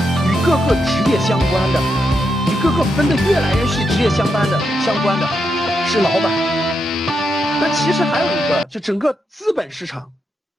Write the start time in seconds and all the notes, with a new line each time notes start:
Already playing: C4
0.00 F2 C3 F3 A3 G5
0.16 D5
0.33 F2 C3 F3 A3 E4 C5, open hi-hat
0.52 A4
0.69 F2 C3 F3 A3 C4 G5, kick, open hi-hat
0.87 D5
1.04 F2 G2 C3 F3 A3 C5, snare, open hi-hat
1.24 A4
1.40 C2 C3 G3 C4 C5, kick, open hi-hat
1.76 C3 G3 C4, open hi-hat
1.95 C2
2.11 C3 G3, kick, open hi-hat
2.46 C3 G3, snare, open hi-hat
2.66 E2
2.81 D2 C3 G3, open hi-hat
3.00 snare
3.17 G1 G2 D3 G3 A5, open hi-hat
3.36 G5
3.53 G2 D3 B3 D5, kick, open hi-hat
3.71 A5
3.89 E2 G2 D3 G3 G5, snare
4.07 D5
4.25 G2 D3 D4 D5, snare
4.43 snare
4.60 D3 A3 C4 D4 C5
4.95 D3 A3 D4 D5
5.30 F3 C4 F4 F5
5.68 F4 F5
6.01 A3 E4 A4 E5
6.37 E3 B3 E4
7.07 G3 D4 G4 D5
7.43 D3 A3 D4
7.78 D3 A3
8.15 F3 C4 F4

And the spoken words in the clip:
与各个职业相关的，与各个分的越来越细职业相关的相关的，是老板。那其实还有一个，就整个资本市场，